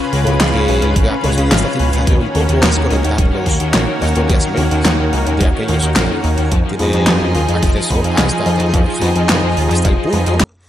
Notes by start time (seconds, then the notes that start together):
Already playing: C#3 C#4 F4 B4
0.12 C#2 G#3, open hi-hat
0.26 C#2 C#3, closed hi-hat
0.40 C#2 G#3, snare, clap, closed hi-hat
0.54 C#2 C#3
0.68 B1 C#4, open hi-hat
0.82 C#2 C#3, closed hi-hat
0.96 G#1 C#3, kick, closed hi-hat
1.09 C#3
1.24 C#2 G#3, open hi-hat
1.38 C#2 C#3, closed hi-hat
1.52 G#1 G#3, snare, clap, closed hi-hat
1.65 C#3
1.79 C#2 C#4, open hi-hat
1.93 C#2 C#3, closed hi-hat
2.07 D#2 D#3 A#3 F#4, kick, closed hi-hat
2.21 D#3
2.35 D#2 A#3, open hi-hat
2.49 D#2 D#3, closed hi-hat
2.62 D#2 A#3, snare, clap, closed hi-hat
2.76 D#2 D#3
2.90 C#2 D#4, open hi-hat
3.04 D#2 D#3, closed hi-hat
3.18 D#1 D#3, kick, closed hi-hat
3.32 D#3
3.46 D#2 A#3, kick, open hi-hat
3.60 D#2 D#3, closed hi-hat
3.74 A#1 A#3, snare, clap, closed hi-hat
3.88 D#3
4.02 D#2 D#4, open hi-hat
4.16 D#2 D#3, closed hi-hat
4.29 D#2 D#3, kick, closed hi-hat
4.43 D#3
4.57 D#2 A#3, open hi-hat
4.71 D#2 D#3, closed hi-hat
4.85 D#2 A#3, snare, clap, closed hi-hat
4.99 D#2 D#3
5.13 C#2 D#4, open hi-hat
5.27 D#2 D#3, closed hi-hat
5.40 D#1 D#3, kick, closed hi-hat
5.54 D#3
5.68 D#2 A#3, open hi-hat
5.82 D#2 D#3, closed hi-hat
5.96 A#1 A#3, snare, clap, closed hi-hat
6.10 D#3
6.24 D#2 D#4, open hi-hat
6.38 D#2 D#3, closed hi-hat
6.51 F2 F3 D#4 G#4, kick, closed hi-hat
6.65 F3
6.79 F2 B3, open hi-hat
6.93 F2 F3, closed hi-hat
7.07 F2 B3, snare, clap, closed hi-hat
7.21 F2 F3
7.35 D#2 F4, open hi-hat
7.49 F2 F3, closed hi-hat
7.63 F1 F3, kick, closed hi-hat
7.76 F3
7.90 F2 B3, kick, open hi-hat
8.04 F2 F3, closed hi-hat
8.18 C2 B3, snare, clap, closed hi-hat
8.32 F3
8.46 F2 F4, open hi-hat
8.60 F2 F3, closed hi-hat
8.73 F2 F3, kick, closed hi-hat
8.87 F3
9.01 F2 B3, open hi-hat
9.15 F2 F3, closed hi-hat
9.29 F2 B3, snare, clap, closed hi-hat
9.43 F2 F3
9.57 D#2 F4, open hi-hat
9.71 F2 F3, closed hi-hat
9.85 F1 F3, kick, closed hi-hat
9.98 F3
10.12 F2 B3, open hi-hat
10.26 F2 F3, closed hi-hat
10.40 B3, snare, clap, closed hi-hat